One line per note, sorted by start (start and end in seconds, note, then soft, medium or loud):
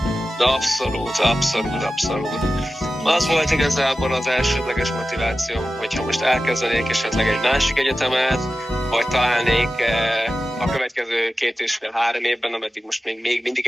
0.00 0.06 G#1 medium
0.00 0.05 G#1 medium
0.00 0.43 E5 medium
0.00 0.43 A5 medium
0.00 0.28 C6 medium
0.05 0.22 A1 medium
0.05 0.23 A1 medium
0.05 0.22 A2 medium
0.05 0.22 E3 medium
0.05 0.22 A3 medium
0.05 0.22 C4 medium
0.05 0.22 E4 medium
0.05 0.22 A4 medium
0.05 1.27 A5 loud
0.29 0.37 B5 medium
0.45 0.62 E1 medium
0.45 0.63 E1 medium
0.45 0.62 E2 medium
0.45 0.62 E3 soft
0.45 0.62 A3 soft
0.45 0.62 C4 soft
0.45 0.62 E4 soft
0.45 0.62 A4 medium
0.45 0.67 G5 medium
0.68 0.85 A5 medium
0.85 1.01 A1 medium
0.85 1.02 A1 medium
0.85 1.02 A2 soft
0.85 1.02 E3 soft
0.85 1.02 A3 soft
0.85 1.01 C4 soft
0.85 1.02 C4 soft
0.85 1.01 E4 soft
0.85 1.02 A4 medium
0.85 0.96 A5 medium
1.06 1.61 E5 medium
1.06 1.43 A#5 medium
1.06 1.42 C#6 loud
1.24 1.41 F#1 medium
1.24 1.41 F#2 medium
1.24 1.41 E3 medium
1.24 1.41 F#3 medium
1.24 1.41 A#3 medium
1.24 1.41 C#4 medium
1.24 1.41 E4 medium
1.24 1.41 F#4 medium
1.24 2.44 G#5 medium
1.44 1.64 A#5 medium
1.63 1.80 C#2 medium
1.63 1.80 C#3 medium
1.63 1.80 E3 soft
1.63 1.80 A#3 soft
1.63 1.80 C#4 soft
1.63 1.80 E4 soft
1.63 1.80 F#4 medium
1.63 1.84 F#5 medium
1.85 2.04 G#5 medium
2.03 2.20 F#1 medium
2.03 2.19 F#2 medium
2.03 2.19 E3 soft
2.03 2.19 F#3 medium
2.03 2.19 A#3 medium
2.03 2.19 A#3 soft
2.03 2.19 C#4 soft
2.03 2.19 E4 soft
2.03 2.20 F#4 medium
2.03 2.13 E5 medium
2.25 2.33 D#2 soft
2.25 2.78 D#5 medium
2.25 2.64 A5 medium
2.32 2.37 E2 medium
2.37 2.42 F2 medium
2.41 2.58 F#1 medium
2.41 2.58 F#2 medium
2.41 2.58 D#3 medium
2.41 2.58 F#3 medium
2.41 2.58 A3 medium
2.41 2.58 B3 medium
2.41 2.58 D#4 medium
2.41 2.58 F#4 medium
2.41 2.58 A4 medium
2.41 3.20 F#5 medium
2.62 2.68 F#5 medium
2.74 2.81 C#6 medium
2.81 2.97 F#1 medium
2.81 2.98 F#2 medium
2.81 2.97 D#3 soft
2.81 2.97 F#3 medium
2.81 2.98 A3 soft
2.81 2.97 B3 soft
2.81 2.98 B3 medium
2.81 2.98 D#4 soft
2.81 2.98 F#4 medium
2.81 2.98 A4 medium
2.81 3.55 D#5 medium
2.81 4.34 B5 medium
3.20 3.36 F#1 medium
3.20 3.37 F#2 medium
3.20 3.36 D#3 soft
3.20 3.36 F#3 medium
3.20 3.36 A3 soft
3.20 3.36 B3 medium
3.20 3.36 B3 soft
3.20 3.36 D#4 soft
3.20 3.37 F#4 medium
3.20 3.36 A4 medium
3.20 3.62 F#5 medium
3.44 3.49 C#2 medium
3.49 3.54 D2 medium
3.54 3.59 D#2 medium
3.58 3.75 E2 medium
3.58 3.76 E2 medium
3.58 3.75 E3 medium
3.58 3.75 A3 medium
3.58 3.75 B3 medium
3.58 3.76 B3 medium
3.58 3.76 E4 medium
3.58 3.75 A4 medium
3.58 3.76 A4 medium
3.58 3.98 E5 medium
3.97 4.15 E2 medium
3.97 4.15 E3 medium
3.97 4.15 G#3 soft
3.97 4.15 B3 medium
3.97 4.15 B3 soft
3.97 4.15 E4 medium
3.97 4.15 G#4 medium
3.97 4.39 G#5 medium
4.36 4.54 B1 medium
4.36 4.55 B1 medium
4.36 4.55 B2 medium
4.36 4.54 E3 medium
4.36 4.55 G#3 soft
4.36 4.54 B3 medium
4.36 4.55 B3 soft
4.36 4.54 E4 soft
4.36 4.54 G#4 medium
4.36 4.55 G#4 medium
4.36 4.76 G#4 medium
4.36 4.75 B4 medium
4.36 4.78 E5 medium
4.36 4.77 B5 medium
4.76 4.94 E2 medium
4.76 4.94 E3 medium
4.76 4.94 G3 medium
4.76 4.94 B3 medium
4.76 4.94 E4 medium
4.76 4.94 G4 medium
4.76 5.34 B4 medium
4.76 5.95 E5 medium
4.76 5.34 E5 medium
4.76 5.15 G5 medium
5.16 5.33 B1 medium
5.16 5.33 B1 soft
5.16 5.33 B2 soft
5.16 5.33 E3 soft
5.16 5.33 G3 soft
5.16 5.33 B3 soft
5.16 5.33 E4 soft
5.16 5.33 G4 soft
5.16 5.36 F#5 medium
5.38 5.47 E5 medium
5.54 5.72 E2 medium
5.54 5.72 E2 soft
5.54 5.72 E3 medium
5.54 5.72 G3 soft
5.54 5.72 B3 soft
5.54 5.73 B3 soft
5.54 5.73 E4 soft
5.54 5.72 G4 soft
5.54 5.93 G4 soft
5.54 5.73 G4 soft
5.54 5.93 B4 medium
5.54 5.93 E5 medium
5.93 6.11 E2 medium
5.93 6.12 E2 medium
5.93 6.12 E3 medium
5.93 6.12 C4 medium
5.93 6.12 D4 medium
5.93 6.12 E4 medium
5.93 6.12 G4 medium
5.93 6.34 G4 medium
5.93 6.14 D5 medium
5.93 6.37 A5 medium
6.14 6.34 C5 medium
6.33 6.50 E2 medium
6.33 6.51 E2 medium
6.33 6.51 E3 soft
6.33 6.51 C4 soft
6.33 6.51 D4 soft
6.33 6.51 E4 medium
6.33 6.51 G4 soft
6.33 6.73 G4 medium
6.33 6.73 C5 medium
6.33 6.71 E5 medium
6.33 7.12 G5 medium
6.72 6.90 E2 medium
6.72 6.90 E3 medium
6.72 6.90 C4 soft
6.72 6.90 D4 soft
6.72 6.90 E4 medium
6.72 6.90 G4 soft
6.72 7.11 G4 medium
6.72 7.10 C5 soft
6.72 7.10 E5 medium
7.11 7.29 A1 medium
7.11 7.29 A2 medium
7.11 7.29 E3 medium
7.11 7.29 A3 medium
7.11 7.29 C4 medium
7.11 7.29 E4 medium
7.11 7.29 A4 medium
7.11 7.68 C5 medium
7.11 7.67 E5 medium
7.11 7.52 G5 loud
7.11 7.89 B5 loud
7.51 7.68 E1 medium
7.51 7.69 E1 medium
7.51 7.68 E2 medium
7.51 7.68 E3 soft
7.51 7.68 A3 medium
7.51 7.68 A3 soft
7.51 7.68 C4 soft
7.51 7.68 E4 medium
7.51 7.69 A4 soft
7.51 7.60 F#5 medium
7.69 7.79 E5 medium
7.89 8.07 A1 medium
7.89 8.08 A1 medium
7.89 8.08 A2 medium
7.89 8.07 E3 soft
7.89 8.07 A3 soft
7.89 8.08 A3 soft
7.89 8.07 C4 soft
7.89 8.08 C4 soft
7.89 8.07 E4 soft
7.89 8.08 A4 soft
7.89 8.28 A4 medium
7.89 8.31 D5 medium
7.89 8.31 A5 medium
8.29 8.47 B1 medium
8.29 8.47 B2 medium
8.29 8.47 D#3 medium
8.29 8.47 F#3 medium
8.29 8.47 B3 medium
8.29 8.47 D#4 medium
8.29 8.47 F#4 medium
8.29 8.70 F#4 medium
8.29 8.47 F#4 medium
8.29 8.70 B4 medium
8.29 8.48 D#5 medium
8.29 9.87 B5 loud
8.49 8.68 E5 medium
8.69 8.86 F#1 medium
8.69 8.86 F#1 soft
8.69 8.86 F#2 soft
8.69 8.86 D#3 soft
8.69 8.86 F#3 soft
8.69 8.86 B3 soft
8.69 8.86 D#4 soft
8.69 8.86 F#4 soft
8.69 8.86 F#4 medium
8.69 9.09 F#4 medium
8.69 9.09 B4 medium
8.69 9.06 D#5 medium
9.08 9.25 B1 medium
9.08 9.26 B1 soft
9.08 9.26 B2 soft
9.08 9.26 D#3 soft
9.08 9.26 F#3 soft
9.08 9.26 B3 soft
9.08 9.26 D#4 soft
9.08 9.26 F#4 soft
9.08 9.65 F#4 medium
9.08 9.48 B4 soft
9.08 9.46 D#5 medium
9.34 9.39 D#1 soft
9.38 9.44 E1 medium
9.43 9.48 F1 medium
9.43 9.84 F#5 medium
9.47 9.65 F#1 medium
9.47 9.65 F#2 medium
9.47 9.65 D#3 medium
9.47 9.65 F#3 medium
9.47 9.65 B3 medium
9.47 9.65 D#4 medium
9.47 9.65 F#4 medium
9.47 10.04 B4 medium
9.47 10.05 D#5 medium
9.87 10.05 B1 soft
9.87 10.05 B1 medium
9.87 10.05 B2 medium
9.87 10.04 D#3 soft
9.87 10.04 F#3 soft
9.87 10.04 B3 soft
9.87 10.05 B3 soft
9.87 10.05 D#4 soft
9.87 10.05 F#4 soft
9.87 10.05 F#4 medium
9.87 10.06 E5 medium
9.87 10.68 B5 medium
10.06 10.16 D#5 medium
10.26 10.44 F#1 medium
10.26 10.45 F#1 medium
10.26 10.44 F#2 medium
10.26 10.44 D#3 soft
10.26 10.44 F#3 soft
10.26 10.44 B3 soft
10.26 10.45 D#4 soft
10.26 10.44 F#4 soft
10.26 10.45 F#4 medium
10.26 10.65 B4 medium
10.26 10.65 D#5 medium
10.26 10.63 F#5 medium
10.51 10.57 D#2 soft
10.57 10.62 E2 medium
10.57 10.66 F2 medium
10.65 10.79 F#1 medium
10.65 10.79 F#2 medium
10.65 10.79 E3 medium
10.65 10.79 F#3 medium
10.65 10.79 A#3 medium
10.65 10.79 C#4 medium
10.65 10.79 E4 medium
10.65 10.79 F#4 medium
10.65 10.79 C#5 medium
10.65 10.79 E5 medium
10.65 10.79 F#5 medium
10.65 10.79 A#5 loud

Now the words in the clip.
Abszolút, abszolút, abszolút. Az volt igazából az elsődleges motivációm, hogyha most elkezdenék esetleg egy másik egyetemet, vagy találnék eh, a következő két és fél három évben, ameddig most még, még mindig